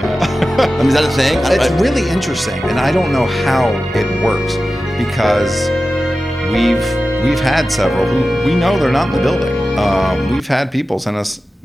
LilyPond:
<<
  \new Staff \with { instrumentName = "Tonewheel organ" } { \time 6/8 \key bes \minor \tempo 4. = 46 << { <a' ees'''>4. <ces'' des'''>4. | <aes' bes''>2. | <bes' c'''>2.~ | <bes' c'''>2. | } \\ { <f'' ges''>4. ees''4. | <des'' f''>2. | ees''2. | <des' aes''>2. | } >> }
  \new Staff \with { instrumentName = "Saxophone section" } { \time 6/8 \key bes \minor << { a'4. f'4 r8 | bes'4. bes'4 aes'8 | c''4 bes'8 c''4 r8 | bes'4. bes'4. | } \\ { <c' ees'>4. <aes ces'>4. | <des' f'>4. <des' f'>4. | ees'4. ees'4. | <des' f'>4. <des' f'>4. | } >> }
  \new Staff \with { instrumentName = "Grand piano" } { \time 6/8 \key bes \minor <a f' ges' ees''>4. <des ces' ees' f' des''>4. | <ges aes f' aes' bes'>4. <ges aes f' bes'>4. | <bes ees' f' c''>4. <bes ees' f' c''>4. | <bes, bes c' des' aes' c''>4. <bes des' aes' c''>4. | }
  \new Staff \with { instrumentName = "Fingered electric bass" } { \clef bass \time 6/8 \key bes \minor f,,4. des,4 f,,8 | ges,,4. aes,,4 ges,,8 | f,,4. bes,,4 aes,,8 | bes,,4. c,4 des,8 | }
>>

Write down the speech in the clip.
Yeah. I mean, is that a thing? I don't- It's I- really interesting, and I don't know how it works because we've we've had several who we know they're not in the building. Um, we've had people send us